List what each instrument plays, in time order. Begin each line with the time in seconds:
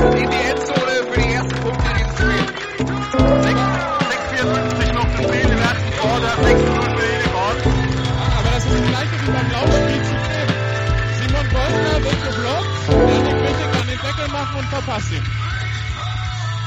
Already playing: grand piano D2, upright piano D3 C4 E4
0.01 upright piano F#4 B4
0.33 closed hi-hat
0.57 closed hi-hat
0.76 snare, clap, closed hi-hat
1.15 grand piano C2, kick, closed hi-hat
1.56 closed hi-hat
1.79 kick
1.97 kick, closed hi-hat
2.20 grand piano B1, kick, closed hi-hat
2.37 snare, clap, closed hi-hat
2.78 grand piano C2, closed hi-hat
3.14 upright piano A3 C4
3.19 grand piano C2, upright piano E4, kick, closed hi-hat
3.25 upright piano C#5
3.31 upright piano D5
3.58 closed hi-hat
3.81 closed hi-hat
4.00 snare, clap, closed hi-hat
4.39 grand piano B1, closed hi-hat
4.81 kick, closed hi-hat
5.04 kick
5.18 upright piano C3 A3 E4
5.23 upright piano D5, closed hi-hat
5.44 grand piano A1, kick, closed hi-hat
5.62 snare, clap, closed hi-hat
6.02 grand piano C2, closed hi-hat
6.37 upright piano D3 C4
6.43 grand piano D2, upright piano E4 F#4, kick, closed hi-hat
6.49 upright piano B4
6.82 closed hi-hat
7.05 closed hi-hat
7.25 snare, clap, closed hi-hat
7.63 grand piano C2, kick, closed hi-hat
8.05 closed hi-hat
8.28 kick
8.45 kick, closed hi-hat
8.68 grand piano B1, kick, closed hi-hat
8.85 snare, clap, closed hi-hat
9.26 grand piano C2, closed hi-hat
9.62 upright piano C3 A3
9.67 upright piano E4, kick, closed hi-hat
9.73 upright piano D5
10.06 closed hi-hat
10.48 snare, clap, closed hi-hat
10.87 kick, closed hi-hat
11.29 kick, closed hi-hat
11.52 kick
11.68 upright piano C3 A3 E4, closed hi-hat
11.73 upright piano A4
11.92 kick
12.10 snare, clap, closed hi-hat
12.50 closed hi-hat
12.88 upright piano D3 C4, kick, closed hi-hat
12.92 grand piano D2, upright piano E4
12.97 upright piano F4 B4
13.03 upright piano F#4
13.30 closed hi-hat
13.54 closed hi-hat
13.73 snare, clap, closed hi-hat